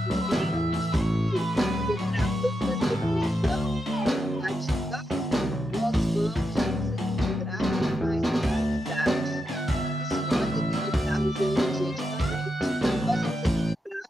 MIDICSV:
0, 0, Header, 1, 5, 480
1, 0, Start_track
1, 0, Tempo, 625652
1, 717, Time_signature, 4, 2, 24, 8
1, 10552, End_track
2, 0, Start_track
2, 0, Title_t, "Lead electric guitar"
2, 0, Program_c, 0, 29
2, 0, Note_on_c, 0, 76, 88
2, 219, Note_off_c, 0, 76, 0
2, 229, Note_on_c, 0, 76, 84
2, 708, Note_on_c, 0, 73, 91
2, 728, Note_off_c, 0, 76, 0
2, 1054, Note_off_c, 0, 73, 0
2, 1054, Note_on_c, 0, 71, 91
2, 1162, Note_off_c, 0, 71, 0
2, 1190, Note_on_c, 0, 71, 79
2, 1511, Note_off_c, 0, 71, 0
2, 1514, Note_on_c, 0, 73, 85
2, 1557, Note_off_c, 0, 73, 0
2, 1676, Note_on_c, 0, 73, 81
2, 2148, Note_on_c, 0, 69, 77
2, 2170, Note_off_c, 0, 73, 0
2, 2469, Note_on_c, 0, 72, 65
2, 2483, Note_off_c, 0, 69, 0
2, 3080, Note_off_c, 0, 72, 0
2, 6469, Note_on_c, 0, 81, 95
2, 7265, Note_off_c, 0, 81, 0
2, 7268, Note_on_c, 0, 78, 87
2, 7424, Note_on_c, 0, 76, 91
2, 7433, Note_off_c, 0, 78, 0
2, 7898, Note_off_c, 0, 76, 0
2, 7908, Note_on_c, 0, 76, 80
2, 8391, Note_off_c, 0, 76, 0
2, 8394, Note_on_c, 0, 74, 86
2, 8870, Note_on_c, 0, 72, 81
2, 8888, Note_off_c, 0, 74, 0
2, 9199, Note_on_c, 0, 74, 80
2, 9204, Note_off_c, 0, 72, 0
2, 9345, Note_off_c, 0, 74, 0
2, 9360, Note_on_c, 0, 78, 87
2, 9835, Note_off_c, 0, 78, 0
2, 9838, Note_on_c, 0, 81, 90
2, 10076, Note_off_c, 0, 81, 0
2, 10079, Note_on_c, 0, 78, 58
2, 10152, Note_off_c, 0, 78, 0
2, 10155, Note_on_c, 0, 79, 78
2, 10552, Note_off_c, 0, 79, 0
2, 10552, End_track
3, 0, Start_track
3, 0, Title_t, "Overdriven electric guitar"
3, 0, Program_c, 1, 29
3, 86, Note_on_c, 1, 45, 64
3, 91, Note_on_c, 1, 54, 72
3, 225, Note_off_c, 1, 45, 0
3, 227, Note_off_c, 1, 54, 0
3, 244, Note_on_c, 1, 45, 72
3, 246, Note_on_c, 1, 52, 80
3, 530, Note_off_c, 1, 45, 0
3, 531, Note_off_c, 1, 52, 0
3, 561, Note_on_c, 1, 45, 66
3, 566, Note_on_c, 1, 52, 87
3, 703, Note_off_c, 1, 45, 0
3, 705, Note_off_c, 1, 52, 0
3, 726, Note_on_c, 1, 45, 79
3, 730, Note_on_c, 1, 52, 80
3, 1011, Note_off_c, 1, 45, 0
3, 1013, Note_off_c, 1, 52, 0
3, 1042, Note_on_c, 1, 45, 65
3, 1045, Note_on_c, 1, 52, 80
3, 1183, Note_off_c, 1, 45, 0
3, 1184, Note_off_c, 1, 52, 0
3, 1210, Note_on_c, 1, 45, 74
3, 1213, Note_on_c, 1, 54, 86
3, 1493, Note_off_c, 1, 45, 0
3, 1494, Note_off_c, 1, 54, 0
3, 1529, Note_on_c, 1, 45, 76
3, 1530, Note_on_c, 1, 54, 78
3, 1667, Note_off_c, 1, 45, 0
3, 1667, Note_off_c, 1, 54, 0
3, 1686, Note_on_c, 1, 45, 73
3, 1688, Note_on_c, 1, 54, 79
3, 1971, Note_off_c, 1, 45, 0
3, 1972, Note_off_c, 1, 54, 0
3, 2004, Note_on_c, 1, 45, 65
3, 2008, Note_on_c, 1, 54, 74
3, 2144, Note_off_c, 1, 45, 0
3, 2146, Note_off_c, 1, 54, 0
3, 2160, Note_on_c, 1, 45, 64
3, 2163, Note_on_c, 1, 52, 73
3, 2447, Note_off_c, 1, 45, 0
3, 2449, Note_off_c, 1, 52, 0
3, 2473, Note_on_c, 1, 45, 74
3, 2478, Note_on_c, 1, 52, 85
3, 2618, Note_off_c, 1, 45, 0
3, 2620, Note_off_c, 1, 52, 0
3, 2638, Note_on_c, 1, 50, 73
3, 2642, Note_on_c, 1, 57, 83
3, 2926, Note_off_c, 1, 50, 0
3, 2928, Note_off_c, 1, 57, 0
3, 2962, Note_on_c, 1, 50, 72
3, 2967, Note_on_c, 1, 57, 78
3, 3102, Note_off_c, 1, 50, 0
3, 3104, Note_off_c, 1, 57, 0
3, 3118, Note_on_c, 1, 50, 71
3, 3122, Note_on_c, 1, 59, 86
3, 3405, Note_off_c, 1, 50, 0
3, 3407, Note_off_c, 1, 59, 0
3, 3443, Note_on_c, 1, 50, 75
3, 3445, Note_on_c, 1, 59, 72
3, 3582, Note_off_c, 1, 50, 0
3, 3583, Note_off_c, 1, 59, 0
3, 3596, Note_on_c, 1, 50, 77
3, 3604, Note_on_c, 1, 59, 83
3, 3884, Note_off_c, 1, 50, 0
3, 3887, Note_off_c, 1, 59, 0
3, 3921, Note_on_c, 1, 50, 73
3, 3926, Note_on_c, 1, 59, 86
3, 4060, Note_off_c, 1, 50, 0
3, 4063, Note_off_c, 1, 59, 0
3, 4079, Note_on_c, 1, 50, 70
3, 4084, Note_on_c, 1, 57, 82
3, 4364, Note_off_c, 1, 50, 0
3, 4367, Note_off_c, 1, 57, 0
3, 4399, Note_on_c, 1, 50, 73
3, 4406, Note_on_c, 1, 57, 82
3, 4539, Note_off_c, 1, 50, 0
3, 4542, Note_off_c, 1, 57, 0
3, 4555, Note_on_c, 1, 45, 75
3, 4557, Note_on_c, 1, 52, 83
3, 4842, Note_off_c, 1, 45, 0
3, 4843, Note_off_c, 1, 52, 0
3, 4879, Note_on_c, 1, 45, 70
3, 4881, Note_on_c, 1, 52, 84
3, 5018, Note_off_c, 1, 45, 0
3, 5019, Note_off_c, 1, 52, 0
3, 5037, Note_on_c, 1, 45, 75
3, 5041, Note_on_c, 1, 54, 90
3, 5323, Note_off_c, 1, 45, 0
3, 5325, Note_off_c, 1, 54, 0
3, 5356, Note_on_c, 1, 45, 72
3, 5357, Note_on_c, 1, 54, 77
3, 5496, Note_off_c, 1, 45, 0
3, 5497, Note_off_c, 1, 54, 0
3, 5510, Note_on_c, 1, 45, 71
3, 5513, Note_on_c, 1, 54, 81
3, 5799, Note_off_c, 1, 45, 0
3, 5800, Note_off_c, 1, 54, 0
3, 5831, Note_on_c, 1, 45, 63
3, 5836, Note_on_c, 1, 54, 79
3, 5974, Note_off_c, 1, 45, 0
3, 5976, Note_off_c, 1, 54, 0
3, 6004, Note_on_c, 1, 45, 74
3, 6006, Note_on_c, 1, 52, 81
3, 6286, Note_off_c, 1, 45, 0
3, 6287, Note_off_c, 1, 52, 0
3, 6319, Note_on_c, 1, 45, 78
3, 6324, Note_on_c, 1, 52, 72
3, 6458, Note_off_c, 1, 45, 0
3, 6460, Note_off_c, 1, 52, 0
3, 6476, Note_on_c, 1, 50, 84
3, 6478, Note_on_c, 1, 57, 95
3, 6762, Note_off_c, 1, 50, 0
3, 6763, Note_off_c, 1, 57, 0
3, 6796, Note_on_c, 1, 50, 82
3, 6801, Note_on_c, 1, 57, 91
3, 6936, Note_off_c, 1, 50, 0
3, 6938, Note_off_c, 1, 57, 0
3, 6957, Note_on_c, 1, 50, 75
3, 6961, Note_on_c, 1, 59, 75
3, 7243, Note_off_c, 1, 50, 0
3, 7245, Note_off_c, 1, 59, 0
3, 7280, Note_on_c, 1, 50, 71
3, 7282, Note_on_c, 1, 59, 80
3, 7419, Note_off_c, 1, 50, 0
3, 7419, Note_off_c, 1, 59, 0
3, 7438, Note_on_c, 1, 50, 76
3, 7439, Note_on_c, 1, 59, 82
3, 7723, Note_off_c, 1, 50, 0
3, 7724, Note_off_c, 1, 59, 0
3, 7760, Note_on_c, 1, 50, 67
3, 7761, Note_on_c, 1, 59, 69
3, 7899, Note_off_c, 1, 50, 0
3, 7899, Note_off_c, 1, 59, 0
3, 7915, Note_on_c, 1, 50, 70
3, 7920, Note_on_c, 1, 57, 82
3, 8202, Note_off_c, 1, 50, 0
3, 8205, Note_off_c, 1, 57, 0
3, 8234, Note_on_c, 1, 50, 80
3, 8239, Note_on_c, 1, 57, 85
3, 8376, Note_off_c, 1, 50, 0
3, 8379, Note_off_c, 1, 57, 0
3, 8389, Note_on_c, 1, 50, 77
3, 8391, Note_on_c, 1, 57, 84
3, 8680, Note_off_c, 1, 50, 0
3, 8681, Note_off_c, 1, 57, 0
3, 8712, Note_on_c, 1, 50, 76
3, 8715, Note_on_c, 1, 57, 76
3, 8856, Note_off_c, 1, 50, 0
3, 8857, Note_off_c, 1, 57, 0
3, 8866, Note_on_c, 1, 50, 69
3, 8871, Note_on_c, 1, 59, 83
3, 9160, Note_off_c, 1, 50, 0
3, 9162, Note_off_c, 1, 59, 0
3, 9192, Note_on_c, 1, 50, 73
3, 9195, Note_on_c, 1, 59, 81
3, 9337, Note_off_c, 1, 50, 0
3, 9338, Note_off_c, 1, 59, 0
3, 9352, Note_on_c, 1, 50, 81
3, 9354, Note_on_c, 1, 59, 79
3, 9644, Note_off_c, 1, 50, 0
3, 9645, Note_off_c, 1, 59, 0
3, 9673, Note_on_c, 1, 50, 73
3, 9676, Note_on_c, 1, 59, 80
3, 9819, Note_off_c, 1, 50, 0
3, 9820, Note_off_c, 1, 59, 0
3, 9834, Note_on_c, 1, 50, 64
3, 9838, Note_on_c, 1, 57, 78
3, 10126, Note_off_c, 1, 50, 0
3, 10128, Note_off_c, 1, 57, 0
3, 10159, Note_on_c, 1, 50, 75
3, 10161, Note_on_c, 1, 57, 89
3, 10303, Note_off_c, 1, 50, 0
3, 10304, Note_off_c, 1, 57, 0
3, 10318, Note_on_c, 1, 45, 80
3, 10321, Note_on_c, 1, 52, 85
3, 10552, Note_off_c, 1, 45, 0
3, 10552, Note_off_c, 1, 52, 0
3, 10552, End_track
4, 0, Start_track
4, 0, Title_t, "Picked electric bass"
4, 0, Program_c, 2, 34
4, 77, Note_on_c, 2, 37, 76
4, 138, Note_off_c, 2, 37, 0
4, 243, Note_on_c, 2, 31, 97
4, 364, Note_off_c, 2, 31, 0
4, 404, Note_on_c, 2, 40, 80
4, 586, Note_off_c, 2, 40, 0
4, 719, Note_on_c, 2, 33, 91
4, 965, Note_off_c, 2, 33, 0
4, 1199, Note_on_c, 2, 37, 74
4, 1445, Note_off_c, 2, 37, 0
4, 2001, Note_on_c, 2, 37, 84
4, 2061, Note_off_c, 2, 37, 0
4, 2157, Note_on_c, 2, 31, 95
4, 2280, Note_off_c, 2, 31, 0
4, 2318, Note_on_c, 2, 40, 85
4, 2502, Note_off_c, 2, 40, 0
4, 2640, Note_on_c, 2, 38, 89
4, 2885, Note_off_c, 2, 38, 0
4, 3111, Note_on_c, 2, 42, 80
4, 3359, Note_off_c, 2, 42, 0
4, 3917, Note_on_c, 2, 42, 81
4, 3977, Note_off_c, 2, 42, 0
4, 4076, Note_on_c, 2, 36, 92
4, 4198, Note_off_c, 2, 36, 0
4, 4233, Note_on_c, 2, 35, 79
4, 4417, Note_off_c, 2, 35, 0
4, 4559, Note_on_c, 2, 33, 90
4, 4803, Note_off_c, 2, 33, 0
4, 5029, Note_on_c, 2, 37, 81
4, 5276, Note_off_c, 2, 37, 0
4, 5830, Note_on_c, 2, 37, 76
4, 5891, Note_off_c, 2, 37, 0
4, 5983, Note_on_c, 2, 31, 94
4, 6109, Note_off_c, 2, 31, 0
4, 6146, Note_on_c, 2, 40, 82
4, 6332, Note_off_c, 2, 40, 0
4, 6471, Note_on_c, 2, 38, 90
4, 6717, Note_off_c, 2, 38, 0
4, 6951, Note_on_c, 2, 42, 81
4, 7197, Note_off_c, 2, 42, 0
4, 7756, Note_on_c, 2, 42, 86
4, 7815, Note_off_c, 2, 42, 0
4, 7915, Note_on_c, 2, 36, 96
4, 8037, Note_off_c, 2, 36, 0
4, 8075, Note_on_c, 2, 33, 78
4, 8258, Note_off_c, 2, 33, 0
4, 8391, Note_on_c, 2, 38, 85
4, 8638, Note_off_c, 2, 38, 0
4, 8873, Note_on_c, 2, 42, 84
4, 9121, Note_off_c, 2, 42, 0
4, 9673, Note_on_c, 2, 42, 80
4, 9736, Note_off_c, 2, 42, 0
4, 9830, Note_on_c, 2, 36, 102
4, 9956, Note_off_c, 2, 36, 0
4, 9992, Note_on_c, 2, 33, 78
4, 10180, Note_off_c, 2, 33, 0
4, 10319, Note_on_c, 2, 33, 94
4, 10552, Note_off_c, 2, 33, 0
4, 10552, End_track
5, 0, Start_track
5, 0, Title_t, "Drums"
5, 81, Note_on_c, 9, 46, 54
5, 158, Note_off_c, 9, 46, 0
5, 235, Note_on_c, 9, 46, 64
5, 241, Note_on_c, 9, 38, 92
5, 312, Note_off_c, 9, 46, 0
5, 318, Note_off_c, 9, 38, 0
5, 565, Note_on_c, 9, 46, 50
5, 642, Note_off_c, 9, 46, 0
5, 720, Note_on_c, 9, 36, 116
5, 722, Note_on_c, 9, 46, 69
5, 797, Note_off_c, 9, 36, 0
5, 799, Note_off_c, 9, 46, 0
5, 1044, Note_on_c, 9, 46, 50
5, 1121, Note_off_c, 9, 46, 0
5, 1203, Note_on_c, 9, 46, 68
5, 1209, Note_on_c, 9, 38, 108
5, 1280, Note_off_c, 9, 46, 0
5, 1286, Note_off_c, 9, 38, 0
5, 1524, Note_on_c, 9, 46, 45
5, 1601, Note_off_c, 9, 46, 0
5, 1680, Note_on_c, 9, 36, 102
5, 1682, Note_on_c, 9, 46, 63
5, 1757, Note_off_c, 9, 36, 0
5, 1759, Note_off_c, 9, 46, 0
5, 2006, Note_on_c, 9, 46, 46
5, 2082, Note_off_c, 9, 46, 0
5, 2156, Note_on_c, 9, 46, 54
5, 2162, Note_on_c, 9, 38, 91
5, 2232, Note_off_c, 9, 46, 0
5, 2239, Note_off_c, 9, 38, 0
5, 2480, Note_on_c, 9, 46, 46
5, 2557, Note_off_c, 9, 46, 0
5, 2638, Note_on_c, 9, 36, 114
5, 2640, Note_on_c, 9, 46, 70
5, 2715, Note_off_c, 9, 36, 0
5, 2716, Note_off_c, 9, 46, 0
5, 2961, Note_on_c, 9, 46, 46
5, 3038, Note_off_c, 9, 46, 0
5, 3114, Note_on_c, 9, 46, 59
5, 3120, Note_on_c, 9, 38, 100
5, 3190, Note_off_c, 9, 46, 0
5, 3196, Note_off_c, 9, 38, 0
5, 3437, Note_on_c, 9, 46, 47
5, 3514, Note_off_c, 9, 46, 0
5, 3595, Note_on_c, 9, 46, 66
5, 3596, Note_on_c, 9, 36, 101
5, 3672, Note_off_c, 9, 46, 0
5, 3673, Note_off_c, 9, 36, 0
5, 3921, Note_on_c, 9, 46, 51
5, 3998, Note_off_c, 9, 46, 0
5, 4080, Note_on_c, 9, 46, 62
5, 4086, Note_on_c, 9, 38, 91
5, 4157, Note_off_c, 9, 46, 0
5, 4163, Note_off_c, 9, 38, 0
5, 4402, Note_on_c, 9, 46, 49
5, 4479, Note_off_c, 9, 46, 0
5, 4556, Note_on_c, 9, 36, 112
5, 4560, Note_on_c, 9, 46, 74
5, 4633, Note_off_c, 9, 36, 0
5, 4637, Note_off_c, 9, 46, 0
5, 4878, Note_on_c, 9, 36, 78
5, 4881, Note_on_c, 9, 46, 51
5, 4954, Note_off_c, 9, 36, 0
5, 4958, Note_off_c, 9, 46, 0
5, 5038, Note_on_c, 9, 46, 60
5, 5044, Note_on_c, 9, 38, 104
5, 5115, Note_off_c, 9, 46, 0
5, 5121, Note_off_c, 9, 38, 0
5, 5355, Note_on_c, 9, 46, 49
5, 5431, Note_off_c, 9, 46, 0
5, 5514, Note_on_c, 9, 36, 97
5, 5523, Note_on_c, 9, 38, 53
5, 5591, Note_off_c, 9, 36, 0
5, 5600, Note_off_c, 9, 38, 0
5, 5845, Note_on_c, 9, 38, 68
5, 5919, Note_off_c, 9, 38, 0
5, 5919, Note_on_c, 9, 38, 60
5, 5994, Note_off_c, 9, 38, 0
5, 5994, Note_on_c, 9, 38, 67
5, 6070, Note_off_c, 9, 38, 0
5, 6316, Note_on_c, 9, 38, 80
5, 6393, Note_off_c, 9, 38, 0
5, 6397, Note_on_c, 9, 38, 75
5, 6465, Note_on_c, 9, 46, 64
5, 6471, Note_on_c, 9, 36, 108
5, 6474, Note_off_c, 9, 38, 0
5, 6542, Note_off_c, 9, 46, 0
5, 6548, Note_off_c, 9, 36, 0
5, 6794, Note_on_c, 9, 46, 49
5, 6871, Note_off_c, 9, 46, 0
5, 6948, Note_on_c, 9, 46, 58
5, 6954, Note_on_c, 9, 38, 107
5, 7025, Note_off_c, 9, 46, 0
5, 7031, Note_off_c, 9, 38, 0
5, 7274, Note_on_c, 9, 46, 49
5, 7351, Note_off_c, 9, 46, 0
5, 7425, Note_on_c, 9, 46, 57
5, 7430, Note_on_c, 9, 36, 99
5, 7502, Note_off_c, 9, 46, 0
5, 7507, Note_off_c, 9, 36, 0
5, 7749, Note_on_c, 9, 46, 47
5, 7826, Note_off_c, 9, 46, 0
5, 7905, Note_on_c, 9, 46, 62
5, 7911, Note_on_c, 9, 38, 97
5, 7982, Note_off_c, 9, 46, 0
5, 7988, Note_off_c, 9, 38, 0
5, 8228, Note_on_c, 9, 46, 51
5, 8234, Note_on_c, 9, 38, 29
5, 8305, Note_off_c, 9, 46, 0
5, 8311, Note_off_c, 9, 38, 0
5, 8389, Note_on_c, 9, 46, 75
5, 8392, Note_on_c, 9, 36, 116
5, 8466, Note_off_c, 9, 46, 0
5, 8469, Note_off_c, 9, 36, 0
5, 8714, Note_on_c, 9, 46, 50
5, 8791, Note_off_c, 9, 46, 0
5, 8875, Note_on_c, 9, 46, 70
5, 8881, Note_on_c, 9, 38, 103
5, 8951, Note_off_c, 9, 46, 0
5, 8957, Note_off_c, 9, 38, 0
5, 9198, Note_on_c, 9, 46, 51
5, 9275, Note_off_c, 9, 46, 0
5, 9357, Note_on_c, 9, 36, 96
5, 9362, Note_on_c, 9, 46, 62
5, 9434, Note_off_c, 9, 36, 0
5, 9439, Note_off_c, 9, 46, 0
5, 9684, Note_on_c, 9, 46, 47
5, 9761, Note_off_c, 9, 46, 0
5, 9841, Note_on_c, 9, 46, 59
5, 9847, Note_on_c, 9, 38, 101
5, 9917, Note_off_c, 9, 46, 0
5, 9923, Note_off_c, 9, 38, 0
5, 10163, Note_on_c, 9, 46, 45
5, 10239, Note_off_c, 9, 46, 0
5, 10319, Note_on_c, 9, 36, 116
5, 10322, Note_on_c, 9, 46, 67
5, 10396, Note_off_c, 9, 36, 0
5, 10398, Note_off_c, 9, 46, 0
5, 10552, End_track
0, 0, End_of_file